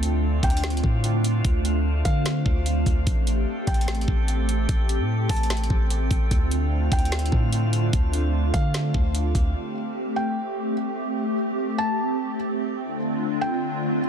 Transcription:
Already playing: D2 D3 A3 C4 D4 F4 C5 F5
0.03 closed hi-hat
0.43 D2 G5, kick, closed hi-hat
0.50 closed hi-hat
0.57 closed hi-hat
0.64 snare, closed hi-hat
0.70 closed hi-hat
0.77 closed hi-hat
0.84 A2, kick
1.04 closed hi-hat
1.24 closed hi-hat
1.45 D2, kick, closed hi-hat
1.65 closed hi-hat
2.05 D3 F5, kick, closed hi-hat
2.26 snare, closed hi-hat
2.46 D2, kick
2.66 closed hi-hat
2.86 D2, kick, closed hi-hat
3.06 A1 C4 G4 A4 G5, kick, closed hi-hat
3.27 closed hi-hat
3.67 A1 G5, kick, closed hi-hat
3.74 closed hi-hat
3.81 closed hi-hat
3.88 snare, closed hi-hat
3.95 closed hi-hat
4.01 closed hi-hat
4.08 A1, kick
4.28 closed hi-hat
4.49 closed hi-hat
4.69 A1, kick, closed hi-hat
4.89 closed hi-hat
4.99 A2
5.29 A1 A5, kick, closed hi-hat, open hi-hat
5.36 closed hi-hat
5.43 closed hi-hat
5.50 snare, closed hi-hat
5.57 closed hi-hat
5.64 closed hi-hat
5.70 A1, kick
5.90 closed hi-hat
6.11 A1, kick, closed hi-hat
6.31 D2 D3 A3 D4 F4 C5 F5, kick, closed hi-hat
6.51 closed hi-hat
6.92 D2 G5, kick, closed hi-hat
6.99 closed hi-hat
7.05 closed hi-hat
7.12 snare, closed hi-hat
7.19 closed hi-hat
7.26 closed hi-hat
7.32 A2, kick
7.52 closed hi-hat
7.73 closed hi-hat
7.93 D2, kick, closed hi-hat
8.13 closed hi-hat
8.54 D3 F5, kick, closed hi-hat
8.74 snare, closed hi-hat
8.94 D2, kick
9.15 closed hi-hat
9.35 D2, kick, closed hi-hat
9.55 A3 C4 G4
10.16 G5
11.78 A5
12.80 D3 A3 D4 F4
13.41 G5

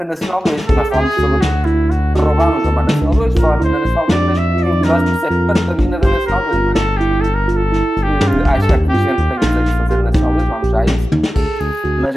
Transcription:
0.21 snare
0.45 snare
0.57 snare
0.67 D2 G#4 A4, kick, closed hi-hat
0.91 D2 G#4, closed hi-hat
1.17 D2 F#4, closed hi-hat
1.41 D2 F#4, snare, closed hi-hat
1.65 E4, closed hi-hat
1.91 F#4, closed hi-hat
2.15 F#4 A4, snare, closed hi-hat
2.39 E4, closed hi-hat
2.64 D2, closed hi-hat
2.88 D3 D4, snare, closed hi-hat
3.02 C#2
3.12 kick, closed hi-hat
3.25 B1
3.35 A#1 F4 A#4, kick, closed hi-hat
3.60 D2 E4, closed hi-hat
3.64 C5
3.85 A#1, closed hi-hat
4.08 F2 D4 D5, snare, closed hi-hat
4.34 E5, snare, closed hi-hat
4.57 F4, closed hi-hat
4.63 D5
4.81 D4 A#4, snare, closed hi-hat
5.06 snare, closed hi-hat
5.30 F2 F4, closed hi-hat
5.55 snare, closed hi-hat
5.78 G1 D4, kick, closed hi-hat
6.02 G1 G4 C5, kick, closed hi-hat
6.26 G1 A#4, closed hi-hat
6.52 G1 F4, closed hi-hat
6.74 G1 A4, snare, closed hi-hat
6.97 E4 G4, closed hi-hat
7.21 A4, closed hi-hat
7.34 A#4
7.48 F4 A#4, closed hi-hat
7.56 A4
7.72 E4, snare, closed hi-hat
7.97 G1, closed hi-hat
8.03 G4
8.21 G2 D4, snare, closed hi-hat
8.27 F4
8.33 E1
8.45 kick, closed hi-hat
8.53 G4
8.58 G2
8.62 A4
8.69 D#2 G4, kick, closed hi-hat
8.88 G4
8.94 G2 F4, closed hi-hat
9.18 D#2, closed hi-hat
9.37 F4
9.42 A#1 D#4, snare, closed hi-hat
9.66 snare, closed hi-hat
9.89 F4 G4, closed hi-hat
10.12 D#4 G4, kick, snare, closed hi-hat
10.39 closed hi-hat
10.63 A#1 G4, closed hi-hat
10.87 snare, closed hi-hat
11.12 D#2 D#4, high tom
11.23 snare
11.34 D2 G#4 A4, kick, crash
11.60 D2 G#4, closed hi-hat
11.84 D2 F#4, closed hi-hat

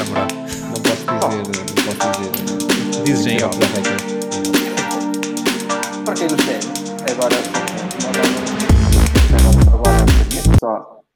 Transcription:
Already playing: E3 A3 C4 A4 E5 A5
0.06 closed hi-hat
0.16 A3 C4 E4 A4
0.29 finger snap, closed hi-hat
0.53 closed hi-hat
0.76 closed hi-hat
0.85 snare
1.08 A3 C4 E4 A4
1.22 closed hi-hat
1.30 G3 A#3 D4 A#4, maracas
1.45 closed hi-hat
1.53 A#4, finger snap, maracas
1.68 closed hi-hat, maracas
1.75 G5, snare, maracas
1.84 A#5
1.91 closed hi-hat
2.00 G3 A#3 D4 G4, maracas
2.13 finger snap, closed hi-hat, maracas
2.23 maracas
2.37 closed hi-hat
2.47 maracas
2.60 closed hi-hat, maracas
2.70 snare, maracas
2.92 maracas
3.06 closed hi-hat, maracas
3.16 maracas
3.29 closed hi-hat
3.38 finger snap, maracas
3.52 closed hi-hat, maracas
3.62 snare, maracas
3.75 closed hi-hat
3.84 G3 A#3 D4 G4, maracas
3.98 finger snap, closed hi-hat, maracas
4.08 maracas
4.22 closed hi-hat
4.32 maracas
4.45 closed hi-hat, maracas
4.54 snare, maracas
4.77 G3 A#3 D4 G4, maracas
4.91 closed hi-hat, maracas
5.00 F5, riser, maracas
5.14 closed hi-hat
5.23 finger snap, maracas
5.37 closed hi-hat, maracas
5.47 snare, maracas
5.60 closed hi-hat
5.69 G3 A#3 D4 G4, maracas
5.83 finger snap, closed hi-hat, maracas
5.93 maracas
6.06 closed hi-hat
6.16 maracas
6.29 closed hi-hat, maracas
6.39 snare, maracas
6.61 maracas
6.75 closed hi-hat, maracas
6.86 maracas
6.99 closed hi-hat
7.08 finger snap, maracas
7.22 closed hi-hat, maracas
7.31 snare, maracas
7.45 closed hi-hat
7.54 G3 A#3 D4 G4, maracas
7.67 finger snap, closed hi-hat, maracas
7.77 maracas
7.91 closed hi-hat
8.00 maracas
8.13 G3 A#3 D4 G4, closed hi-hat, maracas
8.24 snare, maracas
8.37 closed hi-hat
8.46 maracas
8.60 closed hi-hat, maracas
8.69 A1 C3 E3 A3 E4, kick, closed hi-hat, crash, sub drop
8.92 open hi-hat
9.06 finger snap, closed hi-hat
9.15 kick, snare, closed hi-hat
9.29 C2
9.39 open hi-hat
9.53 closed hi-hat
9.62 kick, closed hi-hat
9.85 A1 G4, open hi-hat
9.99 closed hi-hat
10.08 kick, snare, closed hi-hat
10.31 open hi-hat
10.45 A1, closed hi-hat
10.54 kick, closed hi-hat

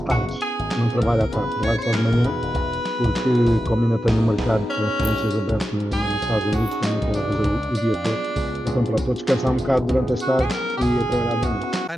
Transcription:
Already playing: B3 D4 F4 G#4 B4
0.09 F#1 B3 C#4 E4 F#4 G#4, kick, closed hi-hat, cowbell
0.29 closed hi-hat
0.41 G#4, closed hi-hat
0.59 G#1, closed hi-hat
0.71 B3 C#4 E4 G#4, snare, clap, closed hi-hat, cowbell
0.90 closed hi-hat
0.97 A4
1.02 F#1 A#4, kick, closed hi-hat
1.21 kick, closed hi-hat
1.28 B3 A#4
1.32 F#1 C#4 E4 G#4 B4, closed hi-hat, cowbell
1.52 closed hi-hat
1.63 F#2 C#5, kick, closed hi-hat, cowbell
1.78 C5, closed hi-hat
1.83 C#5
1.93 B3 C#4 E4 G#4 A#4, snare, clap, closed hi-hat, cowbell
2.12 G#1, closed hi-hat
2.24 E1 B3 D#4 F#4 G#4 B4, closed hi-hat
2.43 D#1, closed hi-hat
2.55 E1, kick, closed hi-hat, cowbell
2.73 closed hi-hat
2.85 snare, closed hi-hat
3.04 F#1, kick, closed hi-hat
3.16 B3 D#4 F#4 G#4, snare, clap, closed hi-hat, cowbell
3.35 closed hi-hat
3.47 E1, kick, open hi-hat
3.66 kick, closed hi-hat
4.08 E1 B3 D#4 G#4, kick, snare, crash
4.38 E1 B3 D#4 G#4 B5, kick, snare, crash
4.70 C#4
4.99 B1 C#4 D#4 F#4 G#4, kick, closed hi-hat, crash, cowbell
5.18 closed hi-hat
5.30 closed hi-hat, tambourine
5.49 C#2, kick, closed hi-hat
5.61 snare, clap, closed hi-hat, tambourine, cowbell
5.80 closed hi-hat
5.91 B1 G#4, kick, open hi-hat, tambourine
6.11 closed hi-hat
6.22 B1, closed hi-hat, tambourine, cowbell
6.41 C#4 D#4 F#4 G#4, closed hi-hat
6.53 B2 F#4, kick, closed hi-hat, tambourine, cowbell
6.71 C#4 D#4 F#4 G#4, closed hi-hat
6.83 D#4, snare, clap, closed hi-hat, tambourine, cowbell
7.02 B1, kick, closed hi-hat
7.13 B1 D#3 D4 F#4 G#4 C#5, closed hi-hat, tambourine
7.32 C2, closed hi-hat
7.44 C#2, kick, closed hi-hat, cowbell
7.63 closed hi-hat
7.75 D4, closed hi-hat, tambourine
7.94 F2, closed hi-hat
8.05 B3 D4 F4 G#4, snare, clap, closed hi-hat, tambourine, cowbell
8.25 closed hi-hat
8.36 C#2 B3 D4 F4 G#4, kick, open hi-hat, tambourine
8.55 closed hi-hat
8.66 C#2 B3 D4 F4 G#4, closed hi-hat, tambourine, cowbell
8.86 closed hi-hat
8.97 C#3, kick, closed hi-hat, tambourine, cowbell
9.16 closed hi-hat
9.28 B3 D4 F4 G#4, snare, clap, closed hi-hat, tambourine, cowbell
9.47 C#2, kick, closed hi-hat
9.58 E1, closed hi-hat, tambourine
9.77 F1, closed hi-hat
9.89 F#1 B3 C#4 E4 F#4, kick, closed hi-hat, cowbell
9.97 G#4
10.08 closed hi-hat
10.20 F#4, closed hi-hat, tambourine
10.39 G#1 G#4, kick, closed hi-hat
10.51 A#4, snare, clap, closed hi-hat, tambourine, cowbell
10.70 closed hi-hat
10.77 G4
10.81 F#1 G#4, kick, open hi-hat, tambourine
11.01 closed hi-hat
11.12 F#1, closed hi-hat, tambourine, cowbell
11.30 B3 C#4 E4 B4, closed hi-hat
11.43 F#2 F#4, kick, closed hi-hat, tambourine, cowbell
11.61 B3 C#4 E4 F#4, closed hi-hat
11.73 snare, clap, closed hi-hat, tambourine, cowbell

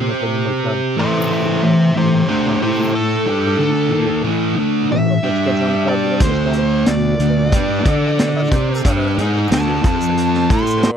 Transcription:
0.00 C4 G4 C5
0.97 A2 E3 A3 C5 E5
1.32 C5 E5
1.63 A2 E3 C5 E5
1.96 A2 E3 G4 C5
2.28 D3 A3 D4 G4 C5
2.61 A3 E4 G4 A4 C5
2.95 A4
3.26 G3 D4 G4
3.59 D3 A3 D4
3.91 D#3 A#3 D#4
4.24 A2 E3 A3
4.56 D3 A3 D4
4.91 A2 E3 E5
5.23 G3 D4 G4
5.89 D5
6.20 D2 D3 A3 D4 C5, kick, closed hi-hat
6.53 closed hi-hat
6.86 D2 D3 A3 D5, snare, closed hi-hat
7.19 D2 D3 A3, closed hi-hat
7.52 G2 G3 D4 G4, kick, closed hi-hat
7.85 D3 D4 A4 D5, kick, closed hi-hat
8.19 snare, closed hi-hat
8.51 C3 C4 G4 C5, kick, closed hi-hat
8.85 G2 G3 D4 G4, kick, closed hi-hat
9.18 G#2 G#3 D#4 G#4, closed hi-hat
9.51 D2 D3 A3 D4 A5, snare, closed hi-hat
9.84 F2 F3 C4 F4 A5, kick, closed hi-hat
10.17 closed hi-hat
10.34 snare
10.50 A2 A3 E4 A4 C6, kick, closed hi-hat
10.83 snare, closed hi-hat

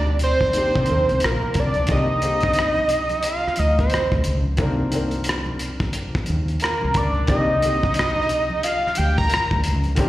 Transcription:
Already playing: D2 D#3 A#3 C4 D4 D#4 G4 D5
0.07 high conga, low conga
0.19 closed hi-hat, muted conga, low conga
0.24 C5
0.41 kick, high conga
0.53 D#3 A#3 C4 D4, closed hi-hat, muted conga
0.58 G4
0.76 C3, kick
0.86 D#3 A#3 C4, closed hi-hat, muted conga, high conga
0.90 D#2 D4 A#4
1.09 C2, closed hi-hat
1.20 closed hi-hat, muted conga
1.24 A#1 A#4, cross-stick
1.43 high conga, low conga
1.54 C2, kick, closed hi-hat
1.59 D5
1.74 closed hi-hat, high conga
1.79 C2
1.87 C2 D#3 A#3 C4 D4, kick, closed hi-hat
1.91 G4 D#5
2.21 D3 D#3 A#3 C4, closed hi-hat, muted conga
2.25 G4
2.41 kick, closed hi-hat
2.54 closed hi-hat, muted conga
2.59 cross-stick
2.76 high conga, low conga
2.89 closed hi-hat, muted conga, low conga
3.09 closed hi-hat, high conga
3.23 F5, closed hi-hat, muted conga
3.47 muted fretless electric bass stroke, cross-stick
3.56 D2 D#5, closed hi-hat, muted conga, high conga
3.79 C5, kick, closed hi-hat
3.90 closed hi-hat
3.94 cross-stick
4.12 D2, kick, high conga, low conga
4.24 C#2, closed hi-hat, muted conga
4.46 high conga
4.57 C2 D#3 A#3 C4 D4, kick, closed hi-hat
4.62 A#4
4.91 D#3 A#3 C4 D4, closed hi-hat, muted conga
4.96 A#4
5.11 closed hi-hat
5.24 closed hi-hat, muted conga
5.29 cross-stick
5.46 high conga, low conga
5.59 closed hi-hat, muted conga, low conga
5.80 kick, cross-stick, high conga
5.93 closed hi-hat, muted conga
6.15 muted fretless electric bass stroke, kick, cross-stick
6.26 D#2, closed hi-hat, muted conga, high conga
6.48 closed hi-hat
6.60 A#4, closed hi-hat
6.64 cross-stick
6.81 C2, high conga, low conga
6.94 C#2 D5, kick, closed hi-hat
7.15 high conga
7.27 C2 D#3 A#3 C4 D4 D#5, kick, closed hi-hat, muted conga
7.31 G4
7.60 D3 D#3 A#3 C4, closed hi-hat
7.65 G4
7.83 kick
7.94 closed hi-hat, muted conga
7.99 cross-stick
8.16 high conga, low conga
8.22 cross-stick
8.29 closed hi-hat, muted conga, low conga
8.50 high conga
8.63 F5, closed hi-hat, muted conga
8.87 muted fretless electric bass stroke, cross-stick
8.95 D2 G5, closed hi-hat, muted conga, high conga
9.18 A#5, kick
9.30 closed hi-hat
9.34 cross-stick
9.51 D2, kick, high conga, low conga
9.63 closed hi-hat, muted conga
9.67 C#2
9.84 closed hi-hat, high conga
9.95 C2 D#3 A#3 C4 D4, kick, closed hi-hat
10.00 G4

